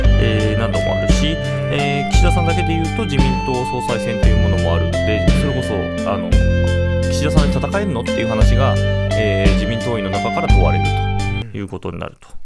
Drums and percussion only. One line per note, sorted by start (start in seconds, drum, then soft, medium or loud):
0.04 kick medium
0.04 crash medium
0.40 closed hi-hat soft
0.75 closed hi-hat soft
1.09 kick medium
1.09 snare medium
1.09 closed hi-hat medium
1.44 closed hi-hat soft
1.79 closed hi-hat soft
2.14 kick medium
2.14 closed hi-hat medium
2.49 closed hi-hat soft
2.84 closed hi-hat soft
3.19 kick medium
3.19 snare medium
3.19 closed hi-hat medium
3.54 closed hi-hat soft
3.88 closed hi-hat soft
4.23 kick medium
4.23 closed hi-hat medium
4.58 closed hi-hat medium
4.93 closed hi-hat medium
5.28 kick medium
5.28 snare medium
5.28 closed hi-hat medium
5.63 closed hi-hat soft
5.98 closed hi-hat soft
6.32 kick medium
6.32 closed hi-hat medium
6.67 closed hi-hat soft
7.02 closed hi-hat soft
7.37 kick medium
7.37 snare medium
7.37 closed hi-hat medium
7.72 closed hi-hat soft
8.07 closed hi-hat soft
8.41 kick medium
8.41 closed hi-hat medium
8.76 closed hi-hat medium
9.11 closed hi-hat soft
9.45 kick medium
9.45 snare medium
9.45 closed hi-hat medium
9.80 closed hi-hat soft
10.15 closed hi-hat soft
10.50 kick medium
10.50 closed hi-hat medium
10.85 closed hi-hat medium
11.19 closed hi-hat medium